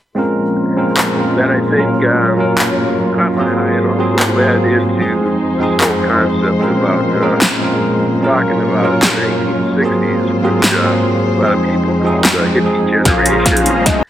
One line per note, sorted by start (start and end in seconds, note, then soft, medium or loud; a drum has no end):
0.15 3.36 A#2 medium
0.15 1.76 F3 medium
0.15 0.74 G#3 medium
0.15 3.36 G#3 medium
0.15 0.75 C4 medium
0.15 0.75 C#4 medium
0.15 0.76 F4 medium
0.15 0.76 A#4 loud
0.15 1.76 C5 medium
0.76 1.14 G#3 medium
0.76 1.15 C4 medium
0.76 1.15 C#4 medium
0.76 1.16 F4 medium
0.76 1.16 A#4 medium
0.97 clap medium
1.16 1.75 G#3 medium
1.16 1.75 C4 medium
1.16 1.76 C#4 medium
1.16 1.76 F4 medium
1.20 1.77 A#4 medium
1.76 2.35 F#3 medium
1.76 4.97 F#3 medium
1.76 2.36 A#3 medium
1.76 2.36 C#4 medium
1.76 4.97 F4 medium
1.76 2.37 F4 medium
1.76 3.37 C#5 medium
1.80 2.37 A#4 medium
2.36 3.36 F#3 medium
2.36 3.36 A#3 medium
2.36 3.37 C#4 medium
2.36 3.37 F4 medium
2.40 3.38 A#4 medium
2.58 clap medium
3.37 4.98 G#2 medium
3.37 3.96 F#3 medium
3.37 3.97 A#3 medium
3.37 4.98 A#3 medium
3.37 3.97 C4 medium
3.37 3.98 F4 medium
3.37 3.98 G#4 loud
3.37 4.98 C5 medium
3.98 4.37 F#3 medium
3.98 4.37 A#3 medium
3.98 4.37 C4 medium
3.98 4.38 F4 medium
3.98 4.38 G#4 medium
4.19 clap medium
4.38 4.97 F#3 medium
4.38 4.97 A#3 medium
4.38 4.98 C4 medium
4.38 4.98 F4 medium
4.38 4.99 G#4 medium
4.98 6.60 F2 medium
4.98 5.57 F3 medium
4.98 8.19 F3 medium
4.98 5.58 G#3 medium
4.98 9.79 G#3 medium
4.98 5.58 C4 medium
4.98 6.59 D#4 medium
4.98 5.59 D#4 medium
4.98 5.59 G#4 medium
4.98 8.19 C5 medium
5.59 6.58 F3 medium
5.59 6.58 G#3 medium
5.59 6.59 C4 medium
5.59 6.59 D#4 medium
5.63 6.60 G#4 loud
5.81 clap medium
6.59 9.80 A#2 medium
6.59 7.18 G#3 medium
6.59 7.19 C4 medium
6.59 7.19 C#4 medium
6.59 7.20 F4 medium
6.63 7.20 A#4 loud
7.21 7.59 G#3 medium
7.21 7.59 C4 medium
7.21 7.60 C#4 medium
7.21 7.60 F4 medium
7.21 7.60 A#4 medium
7.42 snare loud
7.42 clap medium
7.60 8.19 G#3 medium
7.60 8.19 C4 medium
7.60 8.20 C#4 medium
7.60 8.20 F4 medium
7.60 8.21 A#4 medium
8.20 8.79 F#3 medium
8.20 11.41 F#3 medium
8.20 8.80 A#3 medium
8.20 8.80 C#4 medium
8.20 9.82 F4 medium
8.20 8.81 F4 medium
8.20 9.82 C#5 medium
8.24 8.81 A#4 medium
8.81 9.80 F#3 medium
8.81 9.81 A#3 medium
8.81 9.81 C#4 medium
8.81 9.82 F4 medium
8.81 9.82 A#4 loud
9.03 snare loud
9.03 clap medium
9.81 11.43 G#2 medium
9.81 10.40 F#3 medium
9.81 10.41 A#3 medium
9.81 11.43 A#3 medium
9.81 10.41 C4 medium
9.81 11.43 F4 medium
9.81 10.42 F4 medium
9.81 10.42 G#4 loud
9.81 13.02 C5 medium
10.43 10.81 F#3 medium
10.43 10.81 A#3 medium
10.43 10.82 C4 medium
10.43 10.82 F4 medium
10.43 10.82 G#4 medium
10.64 snare loud
10.64 clap medium
10.82 11.41 F#3 medium
10.82 11.42 A#3 medium
10.82 11.42 C4 medium
10.82 11.43 F4 medium
10.82 11.43 G#4 medium
11.42 13.04 F2 medium
11.42 12.02 F3 medium
11.42 13.04 F3 medium
11.42 12.02 G#3 medium
11.42 13.04 G#3 medium
11.42 12.03 C4 medium
11.42 13.04 D#4 medium
11.42 12.03 D#4 medium
11.42 12.03 G#4 medium
12.03 12.62 F3 medium
12.03 12.63 G#3 medium
12.03 12.63 C4 medium
12.03 12.64 D#4 medium
12.03 12.64 G#4 loud
12.25 snare loud
12.25 clap medium
12.64 13.02 F3 medium
12.64 13.03 G#3 medium
12.64 13.03 C4 medium
12.64 13.03 D#4 medium
12.64 13.04 G#4 medium
13.04 14.03 A#1 medium
13.04 13.63 F3 medium
13.04 14.03 G#3 medium
13.04 13.63 A#3 medium
13.04 14.03 A#3 medium
13.04 13.84 C#4 medium
13.04 13.64 C#4 medium
13.04 13.41 F4 medium
13.04 13.84 G#4 medium
13.04 13.84 C5 medium
13.04 13.64 C5 medium
13.04 13.84 F5 medium
13.04 13.41 F5 medium
13.04 13.84 A#5 medium
13.04 kick medium
13.04 snare soft
13.04 closed hi-hat medium
13.04 riser medium
13.08 13.65 G#4 loud
13.26 closed hi-hat medium
13.46 13.81 F4 medium
13.46 13.81 F5 medium
13.46 kick medium
13.46 snare soft
13.46 closed hi-hat medium
13.57 closed hi-hat medium
13.65 14.03 F3 medium
13.65 14.03 A#3 medium
13.65 14.03 C4 medium
13.65 14.03 C#4 medium
13.65 14.03 G#4 medium
13.65 closed hi-hat medium
13.86 14.03 D#4 medium
13.86 14.03 C5 medium
13.86 14.03 D#5 medium
13.86 kick medium
13.86 snare soft
13.86 closed hi-hat medium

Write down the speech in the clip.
that I think uh, caught my eye and also led into this whole concept about uh, talking about the 1960s, which uh, a lot of people called the hippie generation.